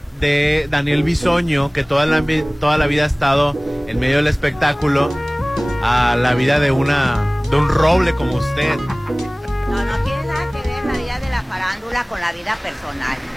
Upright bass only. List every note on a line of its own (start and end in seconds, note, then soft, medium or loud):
0.43 0.89 A#1 medium
1.02 1.48 A#1 medium
1.60 2.06 A#1 medium
2.18 2.64 A#1 medium
2.76 3.22 A#1 medium
3.34 3.81 A#1 medium
3.93 4.39 A#1 medium
4.52 4.79 A#1 medium
4.81 5.37 D#2 medium
5.39 5.67 A#1 medium
5.68 5.96 G#1 medium
5.97 6.53 A#1 medium
6.56 7.12 D#2 medium
7.15 7.70 G#1 medium
7.73 8.29 B1 medium
8.31 8.75 C#2 medium
8.78 8.89 C2 medium
8.90 9.45 G#1 medium
9.48 9.92 F#1 medium
9.95 10.05 G1 medium
10.06 10.50 C#2 medium
10.53 10.64 D#2 medium
10.65 10.92 E2 medium
10.94 11.21 D2 medium
11.23 11.41 B1 medium